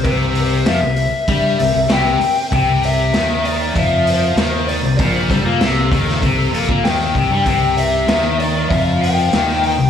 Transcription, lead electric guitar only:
0.05 C5
0.67 E5
1.92 G5
2.54 G5
2.85 E5
3.45 D5
3.78 E5
4.10 C5
4.68 D5
4.98 C5
5.31 A4
6.84 G5
7.47 G5
7.78 E5
8.40 D5
8.69 E5
9.03 G5
9.66 G5

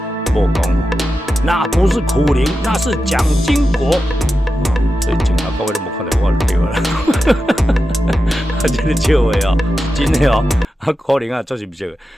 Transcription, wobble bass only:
0.26 A1
0.81 A1
1.72 A1
2.27 A1
2.64 A#1
2.82 C2
3.19 A1
3.74 A1
4.10 G1
4.65 A1
5.20 A1
6.11 A1
6.66 A1
7.58 A1
8.13 A1
8.60 G1
8.86 A1
9.04 A1
9.59 A1
9.96 G1
10.51 A1

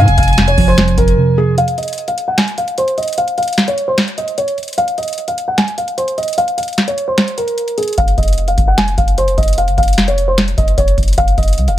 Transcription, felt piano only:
Already playing: F5
0.18 F5
0.48 C#5
0.68 C5
0.98 A#4
1.38 G#4
1.58 F5
1.78 D#5
2.08 F5
2.28 F#5
2.38 G#5
2.58 F5
2.78 C5
2.98 D#5
3.18 F5
3.38 F5
3.68 C#5
3.88 C5
4.18 D#5
4.38 C#5
4.78 F5
4.98 D#5
5.28 F5
5.48 F#5
5.58 G#5
5.78 F5
5.98 C5
6.18 D#5
6.38 F5
6.58 F5
6.88 C#5
7.08 C5
7.38 A#4
7.78 G#4
7.98 F5
8.18 D#5
8.48 F5
8.68 F#5
8.78 G#5
8.98 F5
9.18 C5
9.38 D#5
9.58 F5
9.78 F5
10.08 C#5
10.28 C5
10.58 D#5
10.78 C#5
11.18 F5
11.38 D#5
11.68 F5

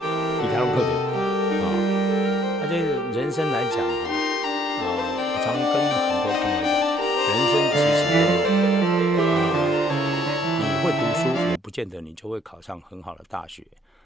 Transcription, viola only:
Already playing: G4
0.40 F#4
0.77 A4
1.14 G4
1.51 D#4
1.69 F4
1.88 G4
2.07 A4
2.25 A#4
2.43 C5
2.60 A#4
2.79 A4
2.97 G4
3.16 F4
3.34 G4
3.71 F4
4.08 D#4
4.45 D4
4.81 C4
5.54 D4
5.92 C4
6.27 D#4
6.64 D4
7.00 G4
7.36 F4
7.73 A4
9.18 G4
9.54 F4
9.90 E4
11.36 D4

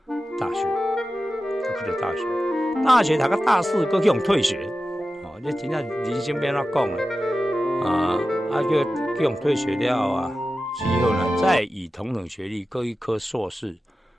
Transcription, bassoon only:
0.08 A#3
1.41 A#3
2.75 A3
3.63 G3
4.08 F3
4.98 F3
5.45 A#2
6.78 A#2
7.64 C3
8.07 A2
8.95 A#2
9.41 C3
10.34 C3
10.81 A3

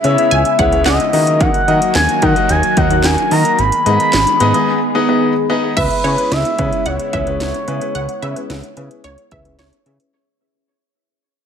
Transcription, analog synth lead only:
0.04 E5
0.86 D#5
1.41 F#5
1.95 G#5
2.23 F#5
2.50 G#5
2.77 F#5
3.04 G#5
3.31 A#5
3.59 B5
5.77 B4
6.32 E5
6.86 C#5

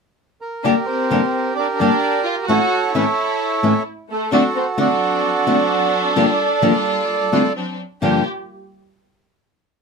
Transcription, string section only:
4.32 F#3 C4 D4
4.77 F#3 C4 D4
5.47 F#3 C4 D4
6.15 G3 A#3 F4
6.62 G3 A#3 F4
7.32 G3 A#3 F4
7.55 F#3 C4 D4
8.03 G3 A#3 F4

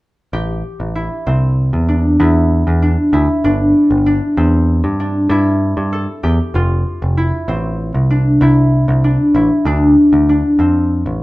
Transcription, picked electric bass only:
0.33 A1
0.80 A1
1.27 C2
1.73 E2
2.20 E2
2.67 E2
3.13 D2
3.44 G1
3.91 G1
4.37 E2
4.84 G2
5.29 G2
5.77 G2
6.24 E2
6.54 F1
7.02 F1
7.48 A1
7.94 C2
8.41 C2
8.88 C2
9.35 A1
9.65 D2
10.13 D2
10.59 F2
11.06 A1

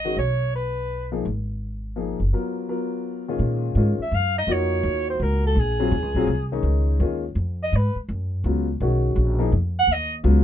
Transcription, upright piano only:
0.05 D#3 G#3 C#4 F#4
1.12 F3 A#3 D#4 G#4
1.96 F3 A#3 D#4 G#4
2.33 F#3 B3 F4 A#4
2.69 F#3 B3 F4 A#4
3.28 A#2 D#3 G#3 C#4 F4
3.77 D#3 G#3 C#4 F4
4.47 A#3 D#4 F4 F#4
5.80 F#3 C4 F4 G#4
6.16 F#3 C4 F4 G#4
6.52 D#3 G#3 C#4 D#4
7.01 D#3 G#3 C#4 F4
8.45 C#3 F#3 B3 F4
8.81 D#3 G#3 C#4 F#4
9.39 F3 A#3 D#4 G#4
10.24 C#3 F#3 B3 F4

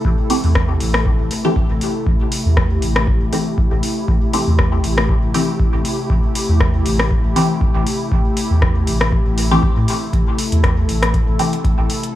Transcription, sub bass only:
0.05 A1
0.44 E2
0.81 A1
1.19 A1
1.70 A1
2.07 A1
2.45 E2
2.82 A1
3.21 A1
3.71 A1
4.08 A1
4.47 E2
4.84 A1
5.23 A1
5.73 A1
6.10 A1
6.49 E2
6.86 A1
7.24 A1
7.75 A1
8.12 A1
8.51 E2
8.87 A1
9.26 A1
9.76 A2
10.13 A1
10.52 E2
10.89 A1
11.28 A1
11.78 A1

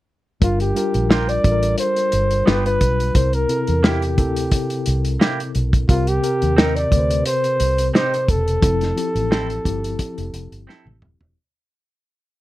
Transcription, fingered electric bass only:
0.42 G1
0.95 A#1
1.45 A1
2.13 G1
2.48 G1
2.81 B1
3.15 C2
3.68 E2
4.18 D2
4.87 C2
5.56 B1
5.89 C2
6.42 D#2
6.92 D2
7.61 C2
8.29 E1
8.63 F1
9.15 A1
9.66 G1
10.18 F1
10.34 F1
10.52 G1
10.86 A1
11.02 D#1
11.21 E1

